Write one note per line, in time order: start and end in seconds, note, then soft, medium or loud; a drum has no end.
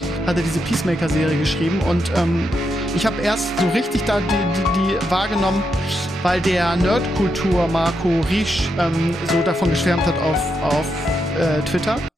0.00 0.53 F#1 loud
0.00 0.36 F#2 medium
0.00 0.37 C#3 medium
0.00 5.70 C#3 medium
0.00 0.37 E3 medium
0.00 0.70 E3 medium
0.00 2.49 E3 medium
0.00 0.37 A3 medium
0.00 0.70 A3 soft
0.00 2.50 A3 medium
0.00 0.39 C#4 medium
0.00 0.71 C#4 medium
0.00 2.49 E4 medium
0.00 0.38 A4 medium
0.00 1.78 A4 medium
0.00 1.77 E5 medium
0.00 closed hi-hat medium
0.38 1.09 F#2 medium
0.38 1.10 C#3 medium
0.38 1.08 E3 medium
0.38 1.09 A3 loud
0.38 1.10 C#4 medium
0.38 1.10 A4 loud
0.38 closed hi-hat medium
0.56 1.06 F#1 medium
0.56 closed hi-hat medium
0.74 snare loud
0.74 clap medium
0.74 closed hi-hat loud
0.92 closed hi-hat soft
1.09 1.77 F#1 loud
1.09 1.63 E3 medium
1.09 1.42 E3 medium
1.09 1.42 A3 medium
1.09 1.62 A3 medium
1.09 1.42 C#4 medium
1.09 1.62 C#4 medium
1.09 1.62 A4 medium
1.09 kick medium
1.09 closed hi-hat medium
1.28 snare soft
1.28 closed hi-hat soft
1.45 kick medium
1.45 closed hi-hat medium
1.63 2.35 F#2 medium
1.63 2.34 C#3 medium
1.63 2.34 E3 medium
1.63 2.34 A3 medium
1.63 2.34 C#4 medium
1.63 2.33 A4 medium
1.63 closed hi-hat soft
1.81 2.49 E2 medium
1.81 kick medium
1.81 closed hi-hat medium
2.00 closed hi-hat medium
2.16 snare loud
2.16 clap medium
2.16 closed hi-hat medium
2.34 2.51 F#2 medium
2.34 2.52 C#3 medium
2.34 2.53 E3 medium
2.34 2.53 A3 medium
2.34 2.52 C#4 medium
2.34 2.52 A4 medium
2.52 3.73 F#1 medium
2.52 3.22 F#2 medium
2.52 3.23 C#3 medium
2.52 3.24 F#3 medium
2.52 5.70 G#3 medium
2.52 5.34 G#3 medium
2.52 5.34 C#4 medium
2.52 3.23 C#4 medium
2.52 5.70 F4 medium
2.52 5.34 F4 medium
2.52 3.24 F4 medium
2.52 3.24 G#4 loud
2.52 kick medium
2.52 open hi-hat medium
2.71 closed hi-hat medium
2.88 closed hi-hat loud
3.06 closed hi-hat soft
3.23 3.95 F#2 medium
3.23 3.95 C#3 medium
3.23 3.95 F#3 medium
3.23 3.95 C#4 medium
3.23 3.96 F4 loud
3.23 3.96 G#4 loud
3.23 closed hi-hat medium
3.42 closed hi-hat medium
3.58 4.27 G#4 medium
3.58 4.32 F5 loud
3.58 snare loud
3.58 clap medium
3.58 closed hi-hat loud
3.95 4.63 G#1 medium
3.95 4.49 F#3 medium
3.95 4.48 C#4 medium
3.95 4.48 F4 medium
3.95 4.48 G#4 medium
3.95 kick medium
3.95 closed hi-hat medium
4.13 closed hi-hat medium
4.29 4.65 C#5 medium
4.29 4.67 G#5 loud
4.29 kick medium
4.29 closed hi-hat medium
4.49 5.21 F#2 medium
4.49 5.20 C#3 medium
4.49 5.21 F#3 medium
4.49 5.19 C#4 medium
4.49 5.19 F4 medium
4.49 5.19 G#4 medium
4.65 5.34 F#1 loud
4.65 5.35 F5 medium
4.65 5.39 C#6 loud
4.65 kick medium
4.65 closed hi-hat medium
4.84 closed hi-hat medium
5.02 snare loud
5.02 clap medium
5.02 closed hi-hat loud
5.20 5.74 F#2 medium
5.20 5.74 C#3 medium
5.20 5.73 F#3 medium
5.20 5.74 C#4 medium
5.20 5.74 F4 medium
5.20 5.74 G#4 medium
5.20 closed hi-hat soft
5.35 5.71 F1 medium
5.35 7.48 C#5 medium
5.35 7.46 A5 medium
5.35 open hi-hat medium
5.56 closed hi-hat medium
5.73 6.23 F#1 loud
5.73 8.56 D3 medium
5.73 8.56 F#3 medium
5.73 6.09 F#3 medium
5.73 8.56 A3 medium
5.73 6.09 A3 medium
5.73 6.10 D4 medium
5.73 8.55 F#4 medium
5.73 6.10 A4 loud
5.73 kick loud
5.73 closed hi-hat medium
5.91 closed hi-hat soft
6.09 6.79 F#3 medium
6.09 6.79 A3 medium
6.09 6.80 D4 medium
6.09 6.81 A4 medium
6.09 closed hi-hat medium
6.27 6.77 F#1 medium
6.27 closed hi-hat soft
6.45 snare loud
6.45 clap medium
6.45 closed hi-hat loud
6.63 closed hi-hat soft
6.80 7.48 F#1 loud
6.80 7.33 F#3 medium
6.80 7.83 F#3 medium
6.80 7.33 A3 medium
6.80 7.84 A3 medium
6.80 7.84 D4 medium
6.80 7.33 D4 medium
6.80 7.32 A4 medium
6.80 kick medium
6.80 closed hi-hat medium
6.98 snare soft
6.98 closed hi-hat soft
7.16 kick medium
7.16 closed hi-hat medium
7.33 8.05 F#3 medium
7.33 8.04 A3 medium
7.33 8.04 D4 medium
7.33 8.03 A4 medium
7.51 8.19 A1 loud
7.51 kick medium
7.51 closed hi-hat medium
7.69 closed hi-hat medium
7.87 snare loud
7.87 clap medium
7.87 closed hi-hat loud
8.04 8.58 F#3 medium
8.04 8.58 A3 medium
8.04 8.58 D4 medium
8.04 8.58 A4 medium
8.23 8.56 E1 medium
8.23 kick loud
8.23 open hi-hat medium
8.41 closed hi-hat medium
8.58 9.44 F#1 loud
8.58 8.93 F#2 medium
8.58 8.93 C#3 medium
8.58 12.08 C#3 medium
8.58 8.93 E3 loud
8.58 12.08 E3 medium
8.58 8.94 C#4 medium
8.58 8.94 E4 loud
8.58 12.08 E4 medium
8.58 11.06 G#4 medium
8.58 8.94 G#4 loud
8.58 kick loud
8.58 closed hi-hat loud
8.93 9.66 F#2 medium
8.93 9.66 C#3 medium
8.93 9.64 E3 loud
8.93 9.65 C#4 medium
8.93 9.66 E4 medium
8.93 9.66 G#4 medium
8.93 closed hi-hat medium
9.13 closed hi-hat medium
9.28 9.97 G#4 medium
9.28 10.03 E5 loud
9.28 snare loud
9.28 clap medium
9.28 closed hi-hat loud
9.64 10.33 E1 loud
9.64 10.68 E3 medium
9.64 10.18 E3 medium
9.64 10.68 C#4 medium
9.64 10.18 C#4 medium
9.64 10.17 E4 medium
9.64 10.17 G#4 medium
9.64 kick medium
9.64 closed hi-hat medium
9.84 snare soft
9.84 closed hi-hat medium
9.98 10.34 C#5 medium
9.98 10.36 G#5 loud
9.98 kick medium
9.98 closed hi-hat medium
10.18 10.90 F#2 medium
10.18 10.90 C#3 medium
10.18 10.90 E3 medium
10.18 10.90 C#4 medium
10.18 10.90 E4 medium
10.18 10.88 G#4 medium
10.33 11.04 F#1 medium
10.33 11.04 A3 medium
10.33 11.09 F#5 loud
10.33 kick medium
10.33 closed hi-hat medium
10.54 closed hi-hat medium
10.71 snare loud
10.71 clap medium
10.71 closed hi-hat medium
10.90 11.06 F#2 medium
10.90 11.06 C#3 medium
10.90 11.07 E3 medium
10.90 11.07 C#4 medium
10.90 11.08 E4 medium
10.90 11.08 G#4 medium
10.90 closed hi-hat soft
11.05 11.41 F#1 loud
11.05 11.77 F#2 medium
11.05 11.78 C#3 medium
11.05 12.08 E3 medium
11.05 11.78 E3 medium
11.05 12.08 A3 medium
11.05 11.79 A3 medium
11.05 12.08 C#4 medium
11.05 11.79 C#4 medium
11.05 11.79 A4 medium
11.05 12.08 E5 medium
11.05 kick loud
11.05 open hi-hat medium
11.09 12.08 A4 medium
11.26 closed hi-hat medium
11.43 11.93 F#1 loud
11.43 closed hi-hat medium
11.61 closed hi-hat soft
11.78 12.08 F#2 medium
11.78 12.08 C#3 medium
11.78 12.08 E3 medium
11.78 12.08 A3 loud
11.78 12.08 C#4 loud
11.78 12.08 A4 loud
11.78 closed hi-hat medium
11.96 12.08 F#1 medium
11.96 closed hi-hat medium